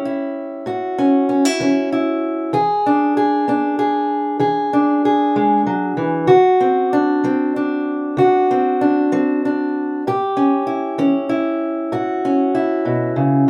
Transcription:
0, 0, Header, 1, 2, 480
1, 0, Start_track
1, 0, Tempo, 626305
1, 1943, Time_signature, 12, 3, 24, 8
1, 10344, End_track
2, 0, Start_track
2, 0, Title_t, "Steel-string acoustic guitar"
2, 0, Program_c, 0, 25
2, 0, Note_on_c, 0, 52, 66
2, 0, Note_on_c, 0, 61, 56
2, 0, Note_on_c, 0, 67, 72
2, 41, Note_on_c, 0, 64, 56
2, 220, Note_off_c, 0, 52, 0
2, 503, Note_off_c, 0, 67, 0
2, 505, Note_on_c, 0, 45, 65
2, 513, Note_on_c, 0, 66, 56
2, 745, Note_off_c, 0, 61, 0
2, 755, Note_on_c, 0, 61, 57
2, 936, Note_off_c, 0, 45, 0
2, 980, Note_off_c, 0, 61, 0
2, 986, Note_off_c, 0, 64, 0
2, 989, Note_on_c, 0, 61, 53
2, 1112, Note_off_c, 0, 61, 0
2, 1112, Note_on_c, 0, 64, 50
2, 1227, Note_on_c, 0, 52, 65
2, 1235, Note_on_c, 0, 61, 59
2, 1466, Note_off_c, 0, 64, 0
2, 1475, Note_on_c, 0, 64, 58
2, 1657, Note_off_c, 0, 52, 0
2, 1921, Note_off_c, 0, 61, 0
2, 1921, Note_off_c, 0, 64, 0
2, 1939, Note_on_c, 0, 52, 75
2, 1941, Note_off_c, 0, 66, 0
2, 1944, Note_on_c, 0, 68, 73
2, 2195, Note_on_c, 0, 62, 60
2, 2374, Note_off_c, 0, 52, 0
2, 2420, Note_off_c, 0, 68, 0
2, 2429, Note_on_c, 0, 68, 67
2, 2666, Note_on_c, 0, 59, 63
2, 2670, Note_off_c, 0, 62, 0
2, 2673, Note_on_c, 0, 62, 58
2, 2894, Note_off_c, 0, 68, 0
2, 2903, Note_on_c, 0, 68, 65
2, 3098, Note_off_c, 0, 59, 0
2, 3364, Note_off_c, 0, 68, 0
2, 3368, Note_on_c, 0, 52, 72
2, 3374, Note_on_c, 0, 68, 61
2, 3618, Note_off_c, 0, 62, 0
2, 3627, Note_on_c, 0, 62, 56
2, 3809, Note_off_c, 0, 52, 0
2, 3860, Note_off_c, 0, 68, 0
2, 3872, Note_on_c, 0, 68, 62
2, 4107, Note_on_c, 0, 56, 63
2, 4339, Note_off_c, 0, 56, 0
2, 4342, Note_on_c, 0, 54, 60
2, 4572, Note_off_c, 0, 54, 0
2, 4575, Note_on_c, 0, 52, 63
2, 4798, Note_off_c, 0, 62, 0
2, 4800, Note_off_c, 0, 68, 0
2, 4807, Note_on_c, 0, 50, 73
2, 4809, Note_on_c, 0, 66, 69
2, 4821, Note_off_c, 0, 52, 0
2, 5062, Note_on_c, 0, 60, 52
2, 5248, Note_off_c, 0, 50, 0
2, 5310, Note_on_c, 0, 62, 64
2, 5544, Note_off_c, 0, 60, 0
2, 5547, Note_on_c, 0, 54, 61
2, 5553, Note_on_c, 0, 60, 58
2, 5788, Note_off_c, 0, 62, 0
2, 5796, Note_on_c, 0, 62, 59
2, 5978, Note_off_c, 0, 54, 0
2, 6256, Note_off_c, 0, 66, 0
2, 6261, Note_on_c, 0, 50, 76
2, 6272, Note_on_c, 0, 66, 64
2, 6508, Note_off_c, 0, 60, 0
2, 6521, Note_on_c, 0, 60, 55
2, 6695, Note_off_c, 0, 50, 0
2, 6744, Note_off_c, 0, 62, 0
2, 6754, Note_on_c, 0, 62, 56
2, 6981, Note_off_c, 0, 60, 0
2, 6990, Note_on_c, 0, 60, 63
2, 6994, Note_on_c, 0, 54, 67
2, 7228, Note_off_c, 0, 62, 0
2, 7244, Note_on_c, 0, 62, 55
2, 7420, Note_off_c, 0, 54, 0
2, 7677, Note_off_c, 0, 60, 0
2, 7684, Note_off_c, 0, 62, 0
2, 7706, Note_off_c, 0, 66, 0
2, 7719, Note_on_c, 0, 45, 76
2, 7723, Note_on_c, 0, 67, 71
2, 7945, Note_on_c, 0, 61, 59
2, 8142, Note_off_c, 0, 45, 0
2, 8175, Note_on_c, 0, 64, 57
2, 8410, Note_off_c, 0, 61, 0
2, 8417, Note_on_c, 0, 52, 65
2, 8421, Note_on_c, 0, 61, 61
2, 8652, Note_off_c, 0, 64, 0
2, 8655, Note_on_c, 0, 64, 59
2, 8850, Note_off_c, 0, 52, 0
2, 9136, Note_on_c, 0, 45, 69
2, 9137, Note_off_c, 0, 67, 0
2, 9140, Note_on_c, 0, 66, 61
2, 9377, Note_off_c, 0, 61, 0
2, 9388, Note_on_c, 0, 61, 57
2, 9568, Note_off_c, 0, 45, 0
2, 9613, Note_off_c, 0, 64, 0
2, 9616, Note_on_c, 0, 64, 57
2, 9851, Note_on_c, 0, 47, 63
2, 10084, Note_off_c, 0, 47, 0
2, 10087, Note_on_c, 0, 49, 60
2, 10327, Note_off_c, 0, 49, 0
2, 10344, Note_off_c, 0, 61, 0
2, 10344, Note_off_c, 0, 64, 0
2, 10344, Note_off_c, 0, 66, 0
2, 10344, End_track
0, 0, End_of_file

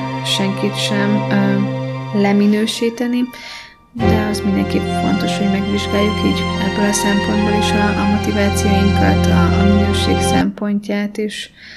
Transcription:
0, 0, Header, 1, 7, 480
1, 0, Start_track
1, 0, Tempo, 845070
1, 2271, Time_signature, 5, 2, 24, 8
1, 5914, End_track
2, 0, Start_track
2, 0, Title_t, "Violin section"
2, 0, Program_c, 0, 48
2, 0, Note_on_c, 0, 82, 37
2, 0, Note_on_c, 0, 84, 36
2, 0, Note_on_c, 0, 86, 44
2, 1528, Note_off_c, 0, 84, 0
2, 2009, Note_off_c, 0, 82, 0
2, 2009, Note_off_c, 0, 86, 0
2, 2274, Note_on_c, 0, 84, 30
2, 2750, Note_on_c, 0, 89, 33
2, 5914, Note_off_c, 0, 84, 0
2, 5914, Note_off_c, 0, 89, 0
2, 5914, End_track
3, 0, Start_track
3, 0, Title_t, "Violin section"
3, 0, Program_c, 1, 48
3, 0, Note_on_c, 1, 76, 29
3, 1287, Note_off_c, 1, 76, 0
3, 2511, Note_on_c, 1, 77, 53
3, 3209, Note_off_c, 1, 77, 0
3, 3229, Note_on_c, 1, 84, 55
3, 3701, Note_off_c, 1, 84, 0
3, 3709, Note_on_c, 1, 82, 61
3, 4179, Note_on_c, 1, 80, 55
3, 4190, Note_off_c, 1, 82, 0
3, 4658, Note_on_c, 1, 79, 62
3, 4665, Note_off_c, 1, 80, 0
3, 5370, Note_off_c, 1, 79, 0
3, 5390, Note_on_c, 1, 77, 47
3, 5626, Note_off_c, 1, 77, 0
3, 5632, Note_on_c, 1, 79, 58
3, 5914, Note_off_c, 1, 79, 0
3, 5914, End_track
4, 0, Start_track
4, 0, Title_t, "Violin section"
4, 0, Program_c, 2, 48
4, 0, Note_on_c, 2, 70, 28
4, 0, Note_on_c, 2, 72, 28
4, 1285, Note_off_c, 2, 72, 0
4, 1286, Note_off_c, 2, 70, 0
4, 2268, Note_on_c, 2, 67, 44
4, 2270, Note_on_c, 2, 72, 47
4, 4647, Note_off_c, 2, 67, 0
4, 4648, Note_off_c, 2, 72, 0
4, 4665, Note_on_c, 2, 67, 40
4, 4666, Note_on_c, 2, 72, 40
4, 5914, Note_off_c, 2, 67, 0
4, 5914, Note_off_c, 2, 72, 0
4, 5914, End_track
5, 0, Start_track
5, 0, Title_t, "Viola section"
5, 0, Program_c, 3, 48
5, 0, Note_on_c, 3, 60, 32
5, 1289, Note_off_c, 3, 60, 0
5, 2268, Note_on_c, 3, 55, 42
5, 2268, Note_on_c, 3, 65, 48
5, 4647, Note_off_c, 3, 55, 0
5, 4647, Note_off_c, 3, 65, 0
5, 4665, Note_on_c, 3, 55, 39
5, 4665, Note_on_c, 3, 65, 40
5, 5914, Note_off_c, 3, 55, 0
5, 5914, Note_off_c, 3, 65, 0
5, 5914, End_track
6, 0, Start_track
6, 0, Title_t, "Cello section"
6, 0, Program_c, 4, 48
6, 0, Note_on_c, 4, 48, 30
6, 1285, Note_off_c, 4, 48, 0
6, 2268, Note_on_c, 4, 41, 50
6, 4647, Note_off_c, 4, 41, 0
6, 4667, Note_on_c, 4, 41, 43
6, 5914, Note_off_c, 4, 41, 0
6, 5914, End_track
7, 0, Start_track
7, 0, Title_t, "Double bass section"
7, 0, Program_c, 5, 48
7, 0, Note_on_c, 5, 36, 27
7, 330, Note_off_c, 5, 36, 0
7, 2275, Note_on_c, 5, 29, 55
7, 4650, Note_off_c, 5, 29, 0
7, 4673, Note_on_c, 5, 29, 47
7, 5914, Note_off_c, 5, 29, 0
7, 5914, End_track
0, 0, End_of_file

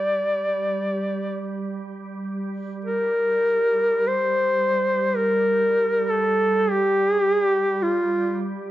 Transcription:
0, 0, Header, 1, 3, 480
1, 0, Start_track
1, 0, Key_signature, -2, "minor"
1, 0, Tempo, 500000
1, 8356, End_track
2, 0, Start_track
2, 0, Title_t, "Duduk"
2, 0, Program_c, 0, 69
2, 0, Note_on_c, 0, 74, 75
2, 1520, Note_off_c, 0, 74, 0
2, 2735, Note_on_c, 0, 70, 89
2, 3910, Note_on_c, 0, 72, 98
2, 3924, Note_off_c, 0, 70, 0
2, 4956, Note_on_c, 0, 70, 84
2, 4970, Note_off_c, 0, 72, 0
2, 5851, Note_on_c, 0, 69, 88
2, 5866, Note_off_c, 0, 70, 0
2, 6444, Note_on_c, 0, 67, 95
2, 6458, Note_off_c, 0, 69, 0
2, 7511, Note_on_c, 0, 65, 77
2, 7526, Note_off_c, 0, 67, 0
2, 8101, Note_off_c, 0, 65, 0
2, 8356, End_track
3, 0, Start_track
3, 0, Title_t, "Ambient pad"
3, 0, Program_c, 1, 92
3, 70, Note_on_c, 1, 55, 48
3, 8356, Note_off_c, 1, 55, 0
3, 8356, End_track
0, 0, End_of_file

